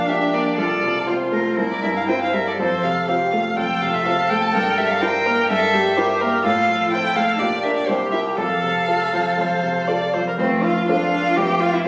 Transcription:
0.00 0.55 A#1 soft
0.00 0.23 A#2 soft
0.00 0.59 D4 soft
0.00 0.11 F5 medium
0.08 0.31 D4 soft
0.08 0.58 G4 soft
0.08 0.31 G4 soft
0.08 0.36 E5 medium
0.34 0.58 A#3 soft
0.34 0.57 D5 soft
0.57 1.54 C2 soft
0.57 1.06 F4 soft
0.57 1.02 A4 soft
0.57 1.09 D5 medium
0.83 1.22 C3 soft
1.06 1.30 C4 soft
1.06 1.14 F4 soft
1.06 1.58 F4 soft
1.06 1.30 F4 soft
1.06 1.70 C5 soft
1.32 1.57 A3 soft
1.32 1.56 A#4 soft
1.56 2.56 C2 soft
1.56 2.38 E4 soft
1.56 2.10 A#4 soft
1.72 1.82 D5 soft
1.83 2.24 G2 soft
1.83 1.88 E5 soft
1.97 2.02 F5 soft
2.08 2.31 C4 soft
2.08 2.32 E4 soft
2.08 2.33 C5 soft
2.08 2.20 G5 medium
2.22 2.35 F5 soft
2.33 2.59 G3 soft
2.33 2.49 A#4 soft
2.33 2.46 E5 soft
2.47 2.59 A4 soft
2.47 2.52 D5 soft
2.58 3.54 F2 soft
2.58 3.09 A4 soft
2.58 2.85 C5 medium
2.83 3.23 C3 soft
2.83 3.06 F5 medium
3.07 3.30 C4 soft
3.07 3.31 F4 soft
3.07 3.34 G4 soft
3.07 3.58 F5 medium
3.32 3.72 A3 soft
3.32 3.58 F4 soft
3.56 4.51 F2 soft
3.56 4.07 F4 soft
3.56 4.55 A4 soft
3.56 3.83 G5 medium
3.81 4.21 C3 soft
3.81 3.95 F5 medium
3.94 4.07 E5 medium
4.05 4.28 C4 soft
4.05 4.28 F4 soft
4.05 5.03 A4 medium
4.05 4.31 F5 medium
4.30 4.54 A3 soft
4.30 4.44 G5 medium
4.42 4.53 A5 medium
4.53 5.47 G2 soft
4.53 5.03 A#4 soft
4.53 4.79 G5 medium
4.78 5.17 G3 soft
4.78 4.92 E5 medium
4.90 5.03 F5 medium
5.01 5.24 E4 soft
5.01 5.48 A#4 medium
5.01 5.24 A#4 soft
5.01 5.27 C5 soft
5.01 5.49 G5 medium
5.26 5.64 A#3 soft
5.26 5.52 A#4 medium
5.49 6.42 G2 soft
5.49 5.96 A4 medium
5.49 5.75 A4 medium
5.49 6.20 E5 medium
5.74 6.12 G3 soft
5.74 5.99 G4 medium
5.97 6.19 E4 soft
5.97 6.45 G4 medium
5.97 6.19 A#4 soft
5.97 6.23 C5 medium
6.21 6.45 A#3 soft
6.21 6.45 A#4 medium
6.44 7.37 A2 medium
6.44 6.93 F4 medium
6.44 6.68 A4 medium
6.44 6.89 F5 medium
6.69 7.07 F3 soft
6.69 7.42 A4 medium
6.91 7.14 C4 soft
6.91 7.40 E4 medium
6.91 7.14 C5 soft
6.91 7.17 G5 medium
7.16 7.40 A3 soft
7.16 7.41 F5 medium
7.38 7.87 A#2 medium
7.38 7.87 D4 medium
7.38 7.88 G4 medium
7.38 7.65 D5 medium
7.63 7.86 D4 soft
7.63 7.86 A#4 soft
7.63 7.76 E5 medium
7.77 7.89 D5 medium
7.87 8.37 C2 medium
7.87 8.39 G4 medium
7.87 8.39 G4 soft
7.87 8.11 C5 medium
8.12 8.35 E4 soft
8.12 8.36 A#4 soft
8.12 8.20 E5 medium
8.37 9.35 F2 soft
8.37 10.13 A4 medium
8.37 8.83 A4 soft
8.37 10.10 F5 medium
8.63 9.03 C3 soft
8.88 9.11 F4 soft
8.88 9.11 A4 soft
9.13 9.53 F3 soft
9.13 9.22 C5 soft
9.38 10.36 F2 soft
9.38 9.89 C5 soft
9.63 10.03 C3 soft
9.88 10.11 F4 soft
9.88 10.11 A4 soft
9.88 10.15 D5 soft
10.14 10.39 F3 soft
10.14 10.26 C5 soft
10.28 10.33 A#4 soft
10.39 11.34 F1 soft
10.39 11.34 F2 soft
10.39 10.85 A3 soft
10.39 10.64 C4 medium
10.39 10.47 C5 medium
10.63 10.87 F4 medium
10.63 10.88 F5 medium
10.88 11.33 F3 soft
10.88 11.33 C4 soft
10.88 11.38 D4 medium
10.88 11.38 F4 medium
10.88 11.34 A4 soft
10.88 11.39 F5 medium
11.36 11.87 F1 soft
11.36 11.87 F2 soft
11.36 11.86 C4 soft
11.36 11.62 G4 medium
11.36 11.63 G5 medium
11.60 11.75 F4 medium
11.60 11.73 F5 medium
11.73 11.84 E4 medium
11.73 11.84 E5 medium

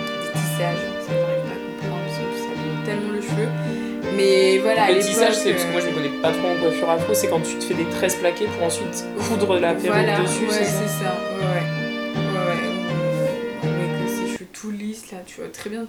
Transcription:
0.00 0.33 G3 soft
0.00 0.34 A#3 soft
0.00 0.33 D4 soft
0.00 0.34 D5 loud
0.34 0.71 D#3 medium
0.34 0.71 G3 medium
0.34 0.71 A#3 medium
0.34 0.69 D4 medium
0.34 1.04 D5 medium
0.70 1.07 G3 soft
0.70 1.07 A#3 soft
0.70 1.07 D4 soft
1.07 1.44 D#3 medium
1.07 1.45 G3 medium
1.07 1.44 A#3 medium
1.07 1.42 D4 medium
1.07 1.42 C5 medium
1.44 1.81 G3 soft
1.44 1.81 A#3 medium
1.44 1.81 D4 medium
1.44 3.62 A#4 medium
1.81 2.18 D#3 medium
1.81 2.19 G3 medium
1.81 2.18 A#3 medium
1.81 2.16 D4 medium
2.17 2.54 G3 soft
2.17 2.55 A#3 soft
2.17 2.55 D4 medium
2.54 2.92 D#3 medium
2.54 2.92 G3 medium
2.54 2.92 A#3 medium
2.54 2.90 D4 medium
2.91 3.28 G3 soft
2.91 3.28 A#3 medium
2.91 3.29 D4 medium
3.28 3.65 D#3 medium
3.28 3.66 G3 medium
3.28 3.66 A#3 medium
3.28 3.64 D4 loud
3.65 4.01 G3 medium
3.65 4.02 A#3 medium
3.65 4.02 D4 medium
4.02 4.39 F3 medium
4.02 4.40 C4 medium
4.02 4.39 D#4 medium
4.02 4.38 A4 medium
4.02 4.79 C5 loud
4.39 4.76 C4 soft
4.39 4.76 D#4 soft
4.39 4.76 A4 medium
4.76 5.13 F3 medium
4.76 5.14 C4 medium
4.76 5.13 D#4 medium
4.76 5.11 A4 medium
4.76 5.52 D#5 loud
5.12 5.50 C4 soft
5.12 5.51 D#4 soft
5.12 5.50 A4 soft
5.50 5.87 F3 medium
5.50 5.88 C4 medium
5.50 5.87 D#4 medium
5.50 5.85 A4 medium
5.50 6.24 D5 loud
5.86 6.23 C4 soft
5.86 6.24 D#4 soft
5.86 6.24 A4 medium
6.23 6.61 F3 medium
6.23 6.61 C4 medium
6.23 6.61 D#4 medium
6.23 6.59 A4 medium
6.23 6.94 D5 loud
6.60 6.99 C4 soft
6.60 6.98 D#4 medium
6.60 6.97 A4 medium
6.97 7.35 G2 medium
6.97 7.35 F3 medium
6.97 7.35 A#3 medium
6.97 7.33 D4 medium
6.97 7.38 C5 medium
7.34 7.71 F3 soft
7.34 7.71 A#3 soft
7.34 7.71 D4 medium
7.34 9.57 A#4 medium
7.71 8.08 G2 medium
7.71 8.09 F3 medium
7.71 8.08 A#3 medium
7.71 8.07 D4 medium
8.08 8.45 F3 soft
8.08 8.46 A#3 soft
8.08 8.45 D4 medium
8.45 8.82 G2 medium
8.45 8.83 F3 medium
8.45 8.82 A#3 medium
8.45 8.80 D4 medium
8.82 9.18 F3 soft
8.82 9.19 A#3 soft
8.82 9.19 D4 medium
9.19 9.56 G2 medium
9.19 9.56 F3 medium
9.19 9.56 A#3 medium
9.19 9.54 D4 medium
9.55 9.93 F3 medium
9.55 9.93 A#3 medium
9.55 9.93 D4 medium
9.92 10.30 D#3 medium
9.92 10.30 G3 medium
9.92 10.30 A#3 medium
9.92 10.28 D4 medium
9.92 10.63 A#4 medium
10.29 10.66 G3 soft
10.29 10.66 A#3 soft
10.29 10.67 D4 medium
10.61 10.70 F5 medium
10.66 11.04 D#3 medium
10.66 11.04 G3 medium
10.66 11.03 A#3 medium
10.66 11.43 D#5 loud
11.04 11.40 G3 soft
11.04 11.41 A#3 medium
11.40 11.77 D#3 medium
11.40 11.78 G3 medium
11.40 11.77 A#3 medium
11.40 11.76 D4 medium
11.40 12.15 D5 loud
11.77 12.14 G3 soft
11.77 12.14 A#3 soft
11.77 12.14 D4 soft
12.14 12.51 D#3 medium
12.14 12.52 G3 medium
12.14 12.51 A#3 medium
12.14 12.49 D4 medium
12.14 12.91 D5 loud
12.51 12.88 G3 soft
12.51 12.88 A#3 medium
12.51 12.88 D4 soft
12.88 13.25 D#3 medium
12.88 13.26 G3 medium
12.88 13.25 A#3 medium
12.88 13.23 D4 medium
12.88 13.29 C5 medium
13.25 13.62 G3 soft
13.25 13.62 A#3 soft
13.25 13.62 D4 medium
13.25 14.36 A#4 medium
13.62 13.99 D#3 medium
13.62 14.00 G3 medium
13.62 13.99 A#3 medium
13.62 13.98 D4 medium
13.99 14.36 G3 soft
13.99 14.36 A#3 soft
13.99 14.36 D4 medium

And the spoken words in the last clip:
des tissages. Ça, j'arrive pas à comprendre parce qu'en plus, ça abîme tellement le cheveu. Mais voilà, Le tissage, c'est parce que moi je euh, me connais pas trop en coiffure afro, c'est quand tu te fais des tresses plaquées pour ensuite coudre la perruque voilà, dessus, ouais, c'est ça c'est ça. Ouais, ouais. Mm. Ouais, ouais, ou avec euh, ses cheveux tout lisses, là, tu vois très bien de